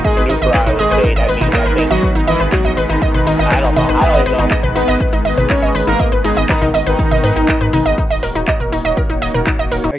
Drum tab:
HH |-oo---o---o---o-|--o---o---o---o-|-oo---o---o---o-|--o---o---o-o-o-|
SH |xxxxxxxxxxxxxxxx|xxxxxxxxxxxxxxxx|xxxxxxxxxxxxxxxx|xxxxxxxxxxxxxxxx|
CP |----x-------x---|----x-------x---|----x-------x---|----x-------x---|
T2 |-----o-----o----|---------o----o-|-----o-----o----|-----o---o----o-|
BD |o---o---o---o---|o---o---o---o---|o---o---o---o---|o---o---o---o---|

HH |-oo---o---o---o-|
SH |xxxxxxxxx-xxx-xx|
CP |----x-------x---|
T2 |-----o-----o----|
BD |o---o---o---o---|